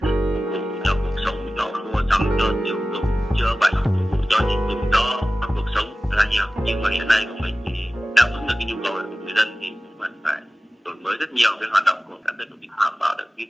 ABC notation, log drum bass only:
X:1
M:4/4
L:1/16
Q:"Swing 16ths" 1/4=110
K:F#
V:1 name="Log drum bass" clef=bass
F,,,3 z3 F,,,4 G,,,2 z2 E,,,2 | F,,,3 z3 F,,,2 G,,,2 z F,,, F,,2 F,,, z | G,,,3 F,,,2 z G,,,2 G,,,3 z F,,,2 G,,,2 | A,,,3 G,,,2 z A,,,2 A,,,3 z G,,,2 A,,,2 |
z16 | z16 |]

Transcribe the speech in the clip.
phục vụ cho cuộc sống, cho mua sắm, cho tiêu dùng, chữa bệnh, phục vụ cho những rủi ro trong cuộc sống là nhiều. Nhưng mà hiện nay của mình thì đáp ứng được cái nhu cầu của người dân thì cũng cần phải đổi mới rất nhiều cái hoạt động của các đơn vị đảm bảo được cái